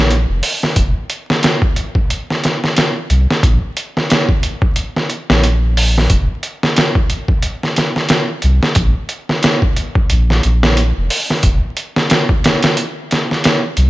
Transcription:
Already playing: sub bass A#1
0.10 closed hi-hat
0.29 sub bass F1
0.43 open hi-hat
0.63 snare
0.76 sub bass F1, kick, closed hi-hat
1.10 closed hi-hat
1.30 snare
1.43 snare, closed hi-hat
1.62 kick
1.76 closed hi-hat
1.95 kick
2.10 closed hi-hat
2.30 snare
2.44 snare, closed hi-hat
2.64 snare
2.77 snare, closed hi-hat
3.10 sub bass C2, closed hi-hat
3.31 snare
3.43 sub bass A#1, kick, closed hi-hat
3.77 closed hi-hat
3.97 snare
4.10 snare, closed hi-hat
4.29 kick
4.43 closed hi-hat
4.62 kick
4.76 closed hi-hat
4.97 snare
5.10 closed hi-hat
5.30 sub bass A#1, snare
5.44 closed hi-hat
5.77 open hi-hat
5.98 snare
6.10 sub bass F1, kick, closed hi-hat
6.43 closed hi-hat
6.63 snare
6.77 snare, closed hi-hat
6.95 kick
7.10 closed hi-hat
7.28 kick
7.42 closed hi-hat
7.63 snare
7.76 snare, closed hi-hat
7.96 snare
8.09 snare, closed hi-hat
8.42 sub bass C2, closed hi-hat
8.63 snare
8.75 sub bass A#1, kick, closed hi-hat
9.09 closed hi-hat
9.29 snare
9.43 snare, closed hi-hat
9.62 kick
9.76 closed hi-hat
9.95 kick
10.10 sub bass A#1, closed hi-hat
10.30 snare
10.43 sub bass A#1, closed hi-hat
10.63 snare
10.77 closed hi-hat
10.97 sub bass F1
11.10 open hi-hat
11.30 snare
11.43 sub bass F1, kick, closed hi-hat
11.77 closed hi-hat
11.96 snare
12.10 snare, closed hi-hat
12.29 kick
12.44 snare, closed hi-hat
12.63 snare, closed hi-hat
12.77 closed hi-hat
13.11 snare, closed hi-hat
13.31 snare
13.44 snare, closed hi-hat
13.77 sub bass C2, closed hi-hat

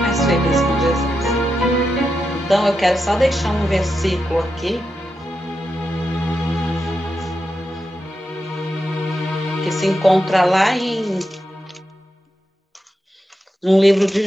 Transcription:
Already playing: string section C#2 C#3 F3 F4, grand piano A#3 C#4 A#4 C#5
0.18 grand piano C#3 F3 C#4
0.52 grand piano C#4 C#5
1.24 grand piano A#3 A#4
1.61 grand piano B3 B4
1.96 string section D#2 D#3, grand piano C#4 C#5
5.18 string section E2 E3 B3 G#4
8.05 string section D#3 D#4 F#4 A#4

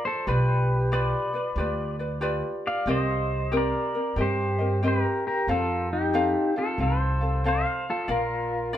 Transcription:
Already playing: ukulele F4 D5 F5
0.05 pedal steel guitar A4 C5
0.27 upright bass B1, ukulele F4 G4 B4 D5, pedal steel guitar G4 B4
0.92 ukulele F4 G4 B4 D5, pedal steel guitar B4 D5
1.34 ukulele F4 B4 D5
1.56 upright bass D2, ukulele F4 G4 B4 D5
1.99 ukulele F4 B4 D5
2.21 ukulele F4 G4 B4 D5
2.67 pedal steel guitar D5 F5
2.86 upright bass C2, ukulele C4 G4 A#4 D#5
2.91 pedal steel guitar C5 D#5
3.52 ukulele C4 G4 A#4
3.57 pedal steel guitar A#4 D5
3.95 ukulele C4 A#4
4.16 upright bass G2, ukulele C4 G4 A#4 D#5
4.21 pedal steel guitar G4 C5
4.59 ukulele C4 A#4 D#5
4.83 ukulele C4 G4 A#4 D#5
4.87 pedal steel guitar G4 A#4
5.27 pedal steel guitar G4 A#4
5.47 upright bass F2, ukulele C4 A4 C5 F5, pedal steel guitar F4 A4
5.93 pedal steel guitar D#4 G4
6.13 ukulele C4 A4 C5 F5
6.56 ukulele C4 A4 F5, pedal steel guitar F4 A4
6.78 upright bass C2, ukulele C4 A4 C5 F5
6.83 pedal steel guitar A4 C5
7.21 ukulele C4 A4 F5
7.44 ukulele C4 A4 C5 F5
7.48 pedal steel guitar C5 F5
7.90 pedal steel guitar F4 A4
8.08 upright bass A#1, ukulele F4 A#4 D5 F5, pedal steel guitar F4 A#4
8.73 ukulele F4 D5

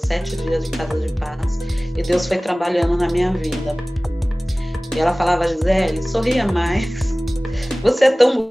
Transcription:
0.03 808-style bass E1, kick, closed hi-hat
0.21 kalimba G4, closed hi-hat
0.25 closed hi-hat
0.30 kalimba G4, closed hi-hat, tambourine
0.34 closed hi-hat
0.38 felt piano E4, kalimba A4, closed hi-hat
0.47 cross-stick
0.65 tambourine
0.73 snare, closed hi-hat
0.90 808-style bass C#2, felt piano B4, cross-stick, closed hi-hat
1.08 808-style bass E1, closed hi-hat
1.17 kick
1.26 closed hi-hat
1.43 808-style bass E1, felt piano E4, kick, cross-stick, closed hi-hat
1.60 kalimba B4, closed hi-hat
1.69 kick, tambourine
1.78 closed hi-hat
1.95 felt piano B4, kick
2.04 tambourine
2.12 snare, closed hi-hat
2.30 closed hi-hat
2.39 cross-stick
2.47 felt piano E4, closed hi-hat
2.65 closed hi-hat
2.82 808-style bass E1, kick, cross-stick, closed hi-hat
3.00 felt piano B4, closed hi-hat
3.09 tambourine
3.17 closed hi-hat
3.35 cross-stick
3.44 tambourine
3.52 felt piano E4, snare, closed hi-hat
3.70 closed hi-hat
3.79 cross-stick
3.87 808-style bass F#1, closed hi-hat
3.96 kick
4.04 808-style bass A1, felt piano B4, closed hi-hat
4.22 808-style bass E1, kick, closed hi-hat
4.31 cross-stick
4.40 closed hi-hat
4.49 kick, tambourine
4.57 felt piano E4, closed hi-hat
4.74 kick, cross-stick, closed hi-hat
4.83 tambourine
4.92 snare, closed hi-hat
5.09 808-style bass F#1, felt piano B4, closed hi-hat
5.27 cross-stick, closed hi-hat
5.44 closed hi-hat
5.61 808-style bass E1, kick, closed hi-hat
5.79 kalimba G4, closed hi-hat
5.88 kalimba G4, tambourine
5.96 felt piano E4, closed hi-hat
6.05 cross-stick
6.23 tambourine
6.31 felt piano B4, snare, closed hi-hat
6.49 808-style bass C#2, cross-stick, closed hi-hat
6.66 808-style bass E1, kalimba E4, closed hi-hat
6.75 kick
6.84 closed hi-hat
7.01 808-style bass E1, felt piano E4, kick, cross-stick, closed hi-hat
7.10 kalimba E4
7.19 closed hi-hat
7.27 kick, tambourine
7.36 felt piano B4, closed hi-hat
7.45 cross-stick
7.53 kick
7.62 tambourine
7.71 snare, closed hi-hat
7.88 closed hi-hat
7.97 kalimba A4, cross-stick
8.05 felt piano E4, closed hi-hat
8.23 closed hi-hat

